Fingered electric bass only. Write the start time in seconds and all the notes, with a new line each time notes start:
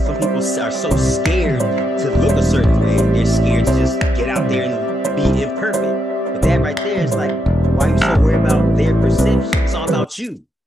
0.91 C2
2.15 E1
2.64 A1
3.67 C2
5.25 C2
6.43 C2
7.46 E1
7.81 E1
8.01 A1
8.15 A1
9.19 C2